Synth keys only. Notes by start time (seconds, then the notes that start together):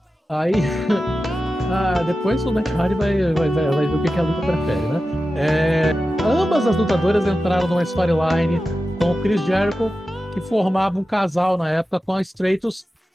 0.52 A3 B3 D4 F#4
3.35 F#3 A3 D4 F#4
5.48 A5
5.83 F#3 A3 D4 F#4 F#5
6.18 G3 B3 E4 B4
8.30 G3 B3 E4 G4
9.00 G3 B3 D4 G4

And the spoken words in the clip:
aí Ah, depois o Matt Hardy vai, vai, vai, vai ver o que, que a luta prefere, né? É, ambas as lutadoras entraram numa storyline com o Chris Jericho, que formava um casal na época com a Stratus,